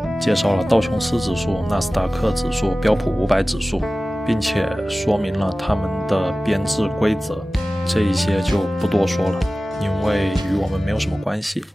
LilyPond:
<<
  \new Staff \with { instrumentName = "Twelve-string acoustic guitar" } { \time 6/8 \key d \dorian \tempo 4. = 64 r2. | r2. | r2. | r2. |
<f g c' f'>8 <g c' f'>8 <f g c' f'>8 <f g c' f'>8 <f g c' f'>8 <g c' f'>8 | <d a d' f'>8 <a d' f'>8 <d a d' f'>8 <d a d' f'>8 <d a d'>8 <a d' f'>8 | }
  \new Staff \with { instrumentName = "Bassoon" } { \time 6/8 \key d \dorian e'4 c'8 b8 a8 gis8 | b2~ b8 r8 | a4 a8 g4 f8 | a4. a4 r8 |
c'4 d'8 c'4 c'8 | a2 r4 | }
  \new Staff \with { instrumentName = "Steel-string acoustic guitar" } { \clef bass \time 6/8 \key d \dorian << { r8 gis4. r4 | r8 gis8 b2 | <d' f' a'>8 f'8 a'4 f'4 | r8 f'8 a'2 |
r4 g8 g'8 c'8 e'16 g'16 | r4 d'2 | } \\ { e,4. e4 e8 | e,4. a,8 b,8 c8 | d4. d'4 d'8 | d4. c8 d8 e8 |
f,8 f2~ f8 | d8 a4 f8 e8 d8 | } >> }
  \new Staff \with { instrumentName = "Upright bass" } { \clef bass \time 6/8 \key d \dorian e,,2. | e,,2. | d,2. | d,2. |
f,4. f,4. | d,4. d,4. | }
  \new DrumStaff \with { instrumentName = "Drums" } \drummode { \time 6/8 r4. r4. | r4. r4. | r4. r4. | r4. r4. |
<cymc bd>8 hh8 hh8 <hh bd sn>8 hh8 hh8 | <hh bd>8 hh8 hh8 <hh bd sn>8 hh8 hh8 | }
>>